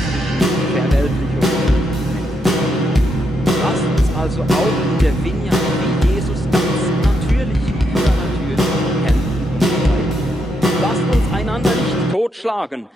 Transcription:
0, 0, Header, 1, 2, 480
1, 0, Start_track
1, 0, Tempo, 510638
1, 1819, Time_signature, 4, 2, 24, 8
1, 11413, End_track
2, 0, Start_track
2, 0, Title_t, "Drums"
2, 374, Note_on_c, 9, 46, 45
2, 384, Note_on_c, 9, 38, 99
2, 468, Note_off_c, 9, 46, 0
2, 478, Note_off_c, 9, 38, 0
2, 854, Note_on_c, 9, 46, 45
2, 858, Note_on_c, 9, 36, 89
2, 948, Note_off_c, 9, 46, 0
2, 952, Note_off_c, 9, 36, 0
2, 1329, Note_on_c, 9, 46, 52
2, 1340, Note_on_c, 9, 38, 98
2, 1423, Note_off_c, 9, 46, 0
2, 1434, Note_off_c, 9, 38, 0
2, 1578, Note_on_c, 9, 36, 91
2, 1672, Note_off_c, 9, 36, 0
2, 1814, Note_on_c, 9, 46, 45
2, 1908, Note_off_c, 9, 46, 0
2, 2296, Note_on_c, 9, 46, 41
2, 2307, Note_on_c, 9, 38, 101
2, 2390, Note_off_c, 9, 46, 0
2, 2401, Note_off_c, 9, 38, 0
2, 2777, Note_on_c, 9, 46, 42
2, 2780, Note_on_c, 9, 36, 95
2, 2871, Note_off_c, 9, 46, 0
2, 2874, Note_off_c, 9, 36, 0
2, 3251, Note_on_c, 9, 46, 47
2, 3262, Note_on_c, 9, 38, 107
2, 3345, Note_off_c, 9, 46, 0
2, 3356, Note_off_c, 9, 38, 0
2, 3736, Note_on_c, 9, 46, 42
2, 3740, Note_on_c, 9, 36, 93
2, 3830, Note_off_c, 9, 46, 0
2, 3834, Note_off_c, 9, 36, 0
2, 4216, Note_on_c, 9, 46, 44
2, 4226, Note_on_c, 9, 38, 92
2, 4310, Note_off_c, 9, 46, 0
2, 4320, Note_off_c, 9, 38, 0
2, 4694, Note_on_c, 9, 46, 46
2, 4702, Note_on_c, 9, 36, 92
2, 4788, Note_off_c, 9, 46, 0
2, 4796, Note_off_c, 9, 36, 0
2, 5179, Note_on_c, 9, 46, 51
2, 5190, Note_on_c, 9, 38, 101
2, 5273, Note_off_c, 9, 46, 0
2, 5284, Note_off_c, 9, 38, 0
2, 5654, Note_on_c, 9, 46, 45
2, 5661, Note_on_c, 9, 36, 96
2, 5748, Note_off_c, 9, 46, 0
2, 5755, Note_off_c, 9, 36, 0
2, 6131, Note_on_c, 9, 46, 47
2, 6142, Note_on_c, 9, 38, 101
2, 6225, Note_off_c, 9, 46, 0
2, 6236, Note_off_c, 9, 38, 0
2, 6605, Note_on_c, 9, 46, 42
2, 6617, Note_on_c, 9, 36, 92
2, 6699, Note_off_c, 9, 46, 0
2, 6711, Note_off_c, 9, 36, 0
2, 6856, Note_on_c, 9, 36, 71
2, 6950, Note_off_c, 9, 36, 0
2, 7097, Note_on_c, 9, 36, 56
2, 7191, Note_off_c, 9, 36, 0
2, 7219, Note_on_c, 9, 36, 55
2, 7313, Note_off_c, 9, 36, 0
2, 7339, Note_on_c, 9, 36, 70
2, 7433, Note_off_c, 9, 36, 0
2, 7474, Note_on_c, 9, 38, 68
2, 7568, Note_off_c, 9, 38, 0
2, 7581, Note_on_c, 9, 36, 96
2, 7581, Note_on_c, 9, 46, 44
2, 7675, Note_off_c, 9, 36, 0
2, 7675, Note_off_c, 9, 46, 0
2, 8059, Note_on_c, 9, 46, 43
2, 8069, Note_on_c, 9, 38, 100
2, 8153, Note_off_c, 9, 46, 0
2, 8163, Note_off_c, 9, 38, 0
2, 8540, Note_on_c, 9, 36, 90
2, 8540, Note_on_c, 9, 46, 45
2, 8634, Note_off_c, 9, 36, 0
2, 8634, Note_off_c, 9, 46, 0
2, 9027, Note_on_c, 9, 46, 51
2, 9038, Note_on_c, 9, 38, 106
2, 9121, Note_off_c, 9, 46, 0
2, 9132, Note_off_c, 9, 38, 0
2, 9261, Note_on_c, 9, 36, 87
2, 9355, Note_off_c, 9, 36, 0
2, 9504, Note_on_c, 9, 46, 45
2, 9598, Note_off_c, 9, 46, 0
2, 9982, Note_on_c, 9, 46, 47
2, 9993, Note_on_c, 9, 38, 97
2, 10076, Note_off_c, 9, 46, 0
2, 10087, Note_off_c, 9, 38, 0
2, 10462, Note_on_c, 9, 36, 89
2, 10462, Note_on_c, 9, 46, 44
2, 10556, Note_off_c, 9, 36, 0
2, 10556, Note_off_c, 9, 46, 0
2, 10939, Note_on_c, 9, 46, 47
2, 10950, Note_on_c, 9, 38, 108
2, 11033, Note_off_c, 9, 46, 0
2, 11044, Note_off_c, 9, 38, 0
2, 11413, End_track
0, 0, End_of_file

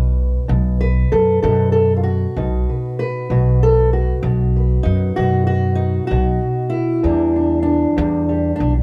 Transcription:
0, 0, Header, 1, 3, 480
1, 0, Start_track
1, 0, Tempo, 623053
1, 2544, Time_signature, 12, 3, 24, 8
1, 6802, End_track
2, 0, Start_track
2, 0, Title_t, "Steel-string acoustic guitar"
2, 0, Program_c, 0, 25
2, 0, Note_on_c, 0, 47, 81
2, 0, Note_on_c, 0, 71, 49
2, 368, Note_off_c, 0, 47, 0
2, 371, Note_on_c, 0, 47, 65
2, 618, Note_off_c, 0, 71, 0
2, 621, Note_on_c, 0, 71, 99
2, 861, Note_on_c, 0, 69, 91
2, 1088, Note_off_c, 0, 69, 0
2, 1098, Note_on_c, 0, 69, 87
2, 1104, Note_off_c, 0, 47, 0
2, 1107, Note_on_c, 0, 47, 87
2, 1317, Note_off_c, 0, 69, 0
2, 1326, Note_on_c, 0, 69, 85
2, 1343, Note_off_c, 0, 71, 0
2, 1511, Note_off_c, 0, 69, 0
2, 1514, Note_on_c, 0, 65, 53
2, 1564, Note_off_c, 0, 65, 0
2, 1567, Note_on_c, 0, 66, 81
2, 1818, Note_off_c, 0, 47, 0
2, 1827, Note_on_c, 0, 47, 72
2, 1833, Note_on_c, 0, 63, 47
2, 2075, Note_on_c, 0, 71, 45
2, 2302, Note_off_c, 0, 71, 0
2, 2305, Note_on_c, 0, 71, 98
2, 2517, Note_off_c, 0, 47, 0
2, 2520, Note_off_c, 0, 63, 0
2, 2536, Note_off_c, 0, 66, 0
2, 2552, Note_on_c, 0, 47, 81
2, 2556, Note_on_c, 0, 66, 57
2, 2790, Note_off_c, 0, 66, 0
2, 2796, Note_on_c, 0, 69, 100
2, 3025, Note_off_c, 0, 69, 0
2, 3028, Note_on_c, 0, 66, 79
2, 3256, Note_off_c, 0, 47, 0
2, 3265, Note_off_c, 0, 71, 0
2, 3265, Note_on_c, 0, 47, 68
2, 3278, Note_on_c, 0, 59, 44
2, 3516, Note_on_c, 0, 71, 46
2, 3723, Note_on_c, 0, 63, 93
2, 3967, Note_off_c, 0, 66, 0
2, 3976, Note_on_c, 0, 66, 106
2, 3985, Note_off_c, 0, 47, 0
2, 3993, Note_on_c, 0, 47, 81
2, 4203, Note_off_c, 0, 66, 0
2, 4212, Note_on_c, 0, 66, 95
2, 4424, Note_off_c, 0, 63, 0
2, 4433, Note_on_c, 0, 63, 83
2, 4668, Note_off_c, 0, 66, 0
2, 4677, Note_on_c, 0, 66, 112
2, 4701, Note_off_c, 0, 47, 0
2, 4710, Note_on_c, 0, 47, 75
2, 5156, Note_off_c, 0, 71, 0
2, 5159, Note_on_c, 0, 64, 98
2, 5169, Note_off_c, 0, 63, 0
2, 5399, Note_off_c, 0, 47, 0
2, 5411, Note_off_c, 0, 66, 0
2, 5417, Note_on_c, 0, 40, 74
2, 5424, Note_off_c, 0, 59, 0
2, 5427, Note_on_c, 0, 52, 50
2, 5431, Note_on_c, 0, 55, 56
2, 5437, Note_on_c, 0, 62, 50
2, 5667, Note_off_c, 0, 62, 0
2, 5670, Note_on_c, 0, 62, 51
2, 5872, Note_off_c, 0, 62, 0
2, 5875, Note_on_c, 0, 62, 85
2, 6134, Note_off_c, 0, 40, 0
2, 6137, Note_on_c, 0, 40, 66
2, 6142, Note_off_c, 0, 55, 0
2, 6145, Note_on_c, 0, 55, 45
2, 6373, Note_off_c, 0, 64, 0
2, 6378, Note_off_c, 0, 55, 0
2, 6387, Note_on_c, 0, 55, 49
2, 6583, Note_off_c, 0, 62, 0
2, 6592, Note_on_c, 0, 62, 80
2, 6716, Note_off_c, 0, 62, 0
2, 6802, Note_off_c, 0, 40, 0
2, 6802, Note_off_c, 0, 52, 0
2, 6802, Note_off_c, 0, 55, 0
2, 6802, End_track
3, 0, Start_track
3, 0, Title_t, "Upright bass"
3, 0, Program_c, 1, 32
3, 0, Note_on_c, 1, 35, 94
3, 283, Note_off_c, 1, 35, 0
3, 379, Note_on_c, 1, 35, 101
3, 794, Note_off_c, 1, 35, 0
3, 866, Note_on_c, 1, 42, 93
3, 1072, Note_off_c, 1, 42, 0
3, 1106, Note_on_c, 1, 42, 104
3, 1725, Note_off_c, 1, 42, 0
3, 1822, Note_on_c, 1, 35, 91
3, 2029, Note_off_c, 1, 35, 0
3, 2542, Note_on_c, 1, 35, 94
3, 3163, Note_off_c, 1, 35, 0
3, 3256, Note_on_c, 1, 35, 101
3, 3673, Note_off_c, 1, 35, 0
3, 3739, Note_on_c, 1, 42, 87
3, 3948, Note_off_c, 1, 42, 0
3, 3982, Note_on_c, 1, 42, 88
3, 4603, Note_off_c, 1, 42, 0
3, 4705, Note_on_c, 1, 35, 93
3, 4912, Note_off_c, 1, 35, 0
3, 5423, Note_on_c, 1, 40, 100
3, 6044, Note_off_c, 1, 40, 0
3, 6146, Note_on_c, 1, 40, 110
3, 6559, Note_off_c, 1, 40, 0
3, 6627, Note_on_c, 1, 35, 94
3, 6802, Note_off_c, 1, 35, 0
3, 6802, End_track
0, 0, End_of_file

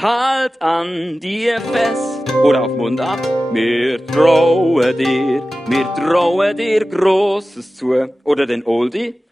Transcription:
0, 0, Header, 1, 2, 480
1, 0, Start_track
1, 0, Tempo, 910470
1, 1197, Time_signature, 4, 2, 24, 8
1, 2640, Tempo, 940439
1, 4080, Tempo, 1016949
1, 4668, End_track
2, 0, Start_track
2, 0, Title_t, "Guzheng"
2, 0, Program_c, 0, 107
2, 0, Note_on_c, 0, 55, 58
2, 0, Note_on_c, 0, 70, 89
2, 234, Note_off_c, 0, 55, 0
2, 407, Note_off_c, 0, 70, 0
2, 828, Note_on_c, 0, 55, 43
2, 842, Note_on_c, 0, 58, 50
2, 865, Note_on_c, 0, 60, 52
2, 880, Note_on_c, 0, 62, 54
2, 887, Note_on_c, 0, 65, 53
2, 912, Note_on_c, 0, 67, 58
2, 919, Note_off_c, 0, 55, 0
2, 931, Note_on_c, 0, 70, 69
2, 943, Note_on_c, 0, 72, 63
2, 975, Note_on_c, 0, 74, 86
2, 1193, Note_on_c, 0, 48, 62
2, 1203, Note_off_c, 0, 72, 0
2, 1206, Note_on_c, 0, 72, 111
2, 1566, Note_on_c, 0, 84, 44
2, 1592, Note_on_c, 0, 82, 45
2, 1612, Note_on_c, 0, 79, 54
2, 1626, Note_on_c, 0, 77, 57
2, 1649, Note_off_c, 0, 74, 0
2, 1651, Note_on_c, 0, 74, 64
2, 1672, Note_off_c, 0, 72, 0
2, 1674, Note_on_c, 0, 72, 66
2, 1702, Note_off_c, 0, 70, 0
2, 1704, Note_on_c, 0, 70, 96
2, 2146, Note_off_c, 0, 48, 0
2, 2153, Note_off_c, 0, 67, 0
2, 2153, Note_on_c, 0, 48, 60
2, 2173, Note_off_c, 0, 72, 0
2, 2175, Note_on_c, 0, 72, 92
2, 2219, Note_off_c, 0, 65, 0
2, 2254, Note_off_c, 0, 84, 0
2, 2294, Note_off_c, 0, 70, 0
2, 2296, Note_on_c, 0, 70, 79
2, 2331, Note_off_c, 0, 82, 0
2, 2355, Note_off_c, 0, 62, 0
2, 2430, Note_off_c, 0, 79, 0
2, 2448, Note_off_c, 0, 60, 0
2, 2504, Note_off_c, 0, 77, 0
2, 2540, Note_off_c, 0, 70, 0
2, 2541, Note_off_c, 0, 58, 0
2, 2542, Note_on_c, 0, 70, 96
2, 2624, Note_off_c, 0, 74, 0
2, 2661, Note_on_c, 0, 67, 91
2, 2899, Note_on_c, 0, 65, 73
2, 2970, Note_off_c, 0, 70, 0
2, 2972, Note_on_c, 0, 70, 48
2, 3000, Note_on_c, 0, 55, 65
2, 3015, Note_off_c, 0, 67, 0
2, 3017, Note_on_c, 0, 67, 88
2, 3201, Note_off_c, 0, 72, 0
2, 3253, Note_on_c, 0, 62, 47
2, 3602, Note_off_c, 0, 48, 0
2, 4057, Note_off_c, 0, 70, 0
2, 4180, Note_off_c, 0, 65, 0
2, 4199, Note_off_c, 0, 62, 0
2, 4431, Note_off_c, 0, 55, 0
2, 4545, Note_off_c, 0, 67, 0
2, 4668, End_track
0, 0, End_of_file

